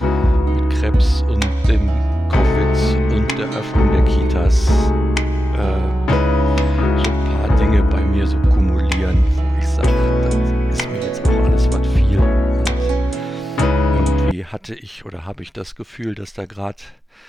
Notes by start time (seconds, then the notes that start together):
Already playing: C#2 C#3 D#4 E4 B4
0.00 C#3 G#3 B3 D#4 E4 F#4
0.24 C#2, kick
0.47 D#4
0.94 C#2 B3, kick
1.41 C#4, finger snap
1.64 C#2 D#4, kick
1.88 E3
2.11 E2
2.33 C2 C3 G#3 D#4 F#4, kick
2.38 G#4
2.44 A4
2.81 A3
3.28 C#4, finger snap
3.52 D#4
3.73 C2 C3 G#3 A3 D#4 F#4, kick
3.78 A4
3.98 kick
4.22 D#4
4.45 C2, kick
4.67 C3 G#3 A3 D#4 F#4, kick
4.72 G#4
5.16 D#4, finger snap
5.63 F#3
6.08 C#2 C#3 G#3 D#4 E4
6.13 B4
6.56 B3, finger snap
6.78 C#3 G#3 D#4 E4
6.83 F#4
7.03 D#4, finger snap
7.49 C#2 C#3 G#3 B3 D#4 E4, kick
7.54 A4
7.60 B4
7.73 kick
7.97 D#4
8.44 C#2 B3, kick
8.91 D#4, finger snap
9.14 C#2, kick
9.38 E3
9.83 B1 B2 A3 C#4 E4, kick, closed hi-hat
9.88 B4
10.31 A3, closed hi-hat
10.78 B3, finger snap, closed hi-hat
11.01 C#4
11.24 B1 B2 A3 C#4 E4, kick, closed hi-hat
11.29 A4
11.48 B1, kick
11.72 C#4, closed hi-hat
11.95 F#2, kick
12.17 B1 B2 A3 C#4 E4, kick
12.22 C#5
12.66 B3, finger snap, closed hi-hat
12.89 C#4
13.13 E3, closed hi-hat
13.58 C#2 C#3 G#3 D#4 E4, closed hi-hat
13.63 B4
14.06 B3, closed hi-hat
14.28 C#3